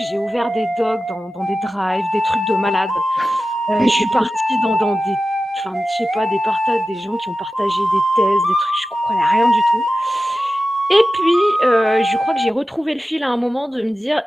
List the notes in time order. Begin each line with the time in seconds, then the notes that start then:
Already playing: E5
0.38 F5
1.39 G5
1.89 A5
2.90 C6
3.40 A#5
4.35 A5
4.82 G5
5.73 F5
6.18 A5
7.10 A#5
7.54 C6
8.44 D6
8.92 A#5
9.88 C6
10.37 C#6
11.34 D#6
11.84 G5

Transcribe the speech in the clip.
J'ai ouvert des docs dans, des drives, des trucs de malade. Euh, je suis partie dans, dans des, enfin, je sais pas, des partages, des gens qui ont partagé des thèses, des trucs. Je comprenais rien du tout. Et puis, je crois que j'ai retrouvé le fil à un moment de me dire,